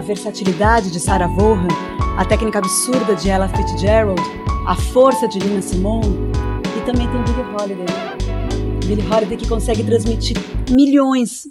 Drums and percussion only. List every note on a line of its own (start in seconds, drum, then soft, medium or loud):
0.16 closed hi-hat medium
0.45 snare loud
0.45 closed hi-hat loud
0.64 kick loud
0.78 closed hi-hat medium
1.07 kick loud
1.07 closed hi-hat loud
1.39 kick medium
1.39 closed hi-hat medium
1.70 snare loud
1.70 closed hi-hat medium
1.99 kick loud
1.99 closed hi-hat medium
2.31 kick loud
2.31 closed hi-hat loud
2.64 closed hi-hat medium
2.93 snare loud
2.93 closed hi-hat loud
3.25 closed hi-hat medium
3.55 kick loud
3.55 closed hi-hat medium
3.87 kick medium
3.87 closed hi-hat medium
4.17 snare loud
4.17 closed hi-hat medium
4.47 kick loud
4.47 closed hi-hat medium
4.79 kick loud
4.79 closed hi-hat loud
5.11 closed hi-hat medium
5.40 snare loud
5.40 closed hi-hat loud
5.72 closed hi-hat medium
6.02 kick loud
6.02 closed hi-hat loud
6.34 kick medium
6.34 closed hi-hat medium
6.65 snare loud
6.65 closed hi-hat medium
6.94 kick loud
6.94 closed hi-hat medium
7.26 kick loud
7.26 closed hi-hat loud
7.59 closed hi-hat medium
7.88 snare loud
7.88 closed hi-hat loud
8.20 closed hi-hat medium
8.51 closed hi-hat loud
8.82 closed hi-hat medium
9.00 snare soft
9.12 snare loud
9.12 closed hi-hat medium
9.44 closed hi-hat medium
9.74 closed hi-hat loud
10.06 closed hi-hat medium
10.35 snare loud
10.35 closed hi-hat loud
10.67 closed hi-hat medium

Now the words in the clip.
versatilidade de Sarah Vaughan, a técnica absurda de Ella Fitzgerald, a força de Nina Simone? E também tem Billie Holiday, né? Billie Holiday que consegue transmitir milhões,